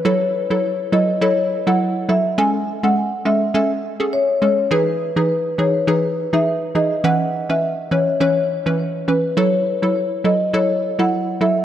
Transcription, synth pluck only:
X:1
M:4/4
L:1/16
Q:"Swing 16ths" 1/4=103
K:F#dor
V:1 name="Synth pluck"
[F,EA] z2 [F,EA] z2 [F,EA] z [F,EA] z2 [F,EA]3 [F,EA]2 | [G,CA] z2 [G,CA] z2 [G,CA] z [G,CA] z2 [CGA]3 [G,CA]2 | [E,DG] z2 [E,DG] z2 [E,DG] z [E,DG] z2 [E,DG]3 [E,DG]2 | [E,CB] z2 [E,CB] z2 [E,CB] z [E,CB] z2 [E,CB]3 [E,CB]2 |
[F,EA] z2 [F,EA] z2 [F,EA] z [F,EA] z2 [F,EA]3 [F,EA]2 |]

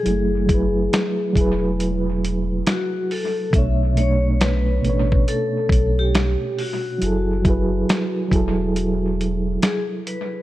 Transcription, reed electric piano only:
X:1
M:4/4
L:1/16
Q:"Swing 16ths" 1/4=69
K:F#phr
V:1 name="Reed electric piano"
[F,A,E^G]2 [F,EGB]3 z [F,EGB]6 z4 | [B,,A,Dc]2 [B,,A,Dc]3 z [B,,A,CDc]6 z4 | [F,E^GA]2 [F,EGB]3 z [F,EGA]6 z4 |]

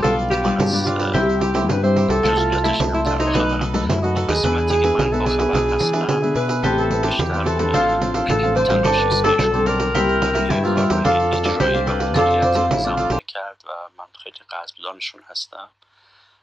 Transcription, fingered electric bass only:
X:1
M:4/4
L:1/16
Q:1/4=109
K:C
V:1 name="Fingered electric bass" clef=bass
B,,,4 G,,4 C,,4 G,,3 C,, | C,,4 C,,4 B,,,4 ^F,,3 ^D,, | E,,4 B,,,4 B,,,2 E,2 D,2 B,,2 | A,,,4 E,,4 A,,,4 A,,,3 A,,, |
G,,,4 B,,,4 C,,4 G,,3 E,, | F,,4 C,,4 F,,4 A,,,3 B,,, |]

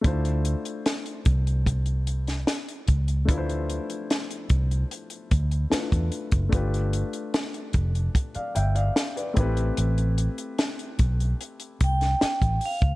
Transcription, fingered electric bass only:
X:1
M:4/4
L:1/16
Q:1/4=74
K:Ddor
V:1 name="Fingered electric bass" clef=bass
D,,3 z3 C,,6 z2 ^C,,2 | D,,3 z3 C,,2 z2 D,,2 z E,, z ^F,,, | G,,,3 z3 F,,,2 z2 G,,,2 z2 A,,,2 | A,,,3 z3 B,,,2 z2 C,,2 z A,,, z ^C,, |]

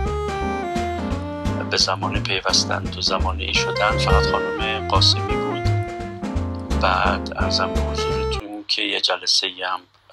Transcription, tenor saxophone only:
X:1
M:3/4
L:1/8
Q:"Swing" 1/4=172
K:Bbmix
V:1 name="Tenor saxophone"
A G2 F2 D | D4 z2 | z6 | z2 B c2 B- |
B2 G F E G | A F4 z | z6 | =A,3 =A2 G |]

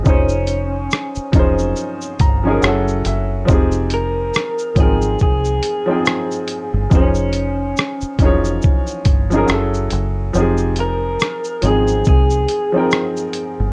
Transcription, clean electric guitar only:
X:1
M:4/4
L:1/8
Q:"Swing 16ths" 1/4=70
K:Fm
V:1 name="Clean electric guitar"
D6- D z | z B2 A A4 | D6- D z | z B2 A A4 |]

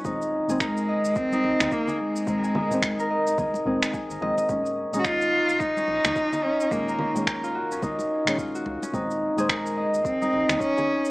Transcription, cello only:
X:1
M:4/4
L:1/16
Q:"Swing 16ths" 1/4=108
K:Abmix
V:1 name="Cello"
z4 A,4 C4 B,2 A,2- | A,8- A,2 z6 | z3 z/2 G/2 F4 E6 D2 | B,4 z12 |
z4 A,4 C4 D4 |]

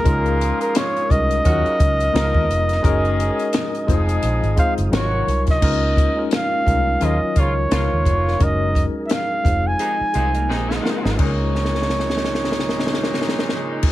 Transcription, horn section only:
X:1
M:4/4
L:1/16
Q:"Swing 16ths" 1/4=86
K:Db
V:1 name="Horn section" clef=bass
[B,,F,A,F]6 z2 [D,G,B,G]2 z2 [F,B,EB]2 z2 | [E,A,DA]4 z2 [F,A,EA]4 z2 [C,E,G,G]2 z2 | z8 [D,F,B,F] z [D,F,B,F] z [_C,F,B,F]4 | z8 [C,E,A,E] z [C,E,A,E] z [C,E,A,E]4 |
[B,,E,A,E]16 |]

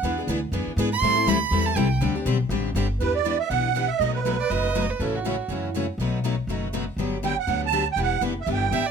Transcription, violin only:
X:1
M:4/4
L:1/8
Q:"Swing" 1/4=242
K:Dmix
V:1 name="Violin"
z6 z c'- | c'2 b3 a g2 | z8 | [K:Em] z8 |
z3 d ^d3 B | A F4 z3 | z8 | z8 |
z6 e d |]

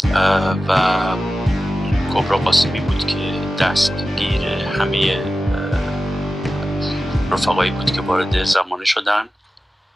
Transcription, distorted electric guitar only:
X:1
M:4/4
L:1/8
Q:"Swing" 1/4=84
K:Gm
V:1 name="Distorted electric guitar" clef=bass
G,, G,, B,,2 G,, F,, F,,2 | [G,,D,G,]3 [G,,D,G,]4- [G,,D,G,] | [G,,D,G,]3 [G,,D,G,]4- [G,,D,G,] |]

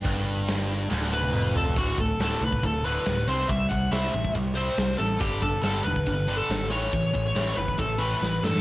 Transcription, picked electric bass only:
X:1
M:4/4
L:1/8
Q:1/4=139
K:Clyd
V:1 name="Picked electric bass" clef=bass
G,,,4 D,,,2 =F,,,2 | D,,, D,,, D,,, C,, D,,,2 D,,, C,, | C,, C,, C,, A,,, C,,2 C,, A,,, | G,,, G,,, G,,, E,,, G,,,2 ^G,,, A,,, |
A,,, A,,, A,,, G,,, A,,,2 A,,, G,, |]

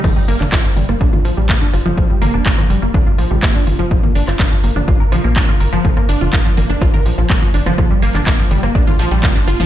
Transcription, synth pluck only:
X:1
M:4/4
L:1/16
Q:1/4=124
K:Gm
V:1 name="Synth pluck"
F, G, B, D F F, G, B, D F F, G, B, D F F, | F, G, B, D F F, G, B, D F F, G, B, D F F, | F, B, D F B F, B, D F B F, B, D F B F, | F, B, D F B F, B, D F B F, F, B, F, D F, |
F, G, B, D B, F, G, B, D F F, G, B, D F F, |]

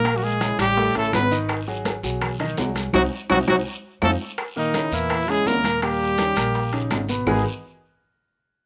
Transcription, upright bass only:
X:1
M:4/4
L:1/8
Q:1/4=166
K:G#m
V:1 name="Upright bass" clef=bass
A,,,3 =A,,,2 A,,, G,,,2- | G,,,3 B,,,3 ^B,,,2 | =C,, z C,, C,, z2 =F,, z | z3 E,,3 D,,2- |
D,,3 A,,,3 G,,,2 | G,,, z6 z |]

